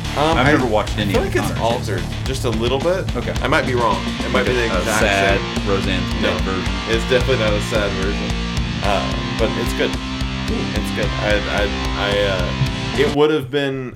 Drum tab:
CC |----------------|----------------|x-x-x-x-x-x-x-x-|x-x-x-x-x-x-x-x-|
HH |o-o-o-o-o-o-o-o-|o-o-o-o---------|----------------|----------------|
SD |----o-------o---|----o---oooooooo|--------o-------|--------o-------|
BD |--oo--o-o-------|o-oo--o-o-------|o-o-o-o-o-o-o-o-|o-o-o-o-o-o-o-o-|

CC |x-x-x-x-x-x-x-x-|x-x-x-x-x-x-x---|
HH |----------------|----------------|
SD |--------o-------|--------o-----oo|
BD |o-o-o-o-o-o-o-o-|o-o-o-o-o-o-o---|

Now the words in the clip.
Um, I've I- never watched any I feel of like the it's Conners yet, altered just a little bit. Okay. I might be wrong. It might Like be a, the exact sad same. Roseanne's dead No. version. It's definitely not a sad version, uh, but it's good. Cool. It's good. I I I uh, it would have been.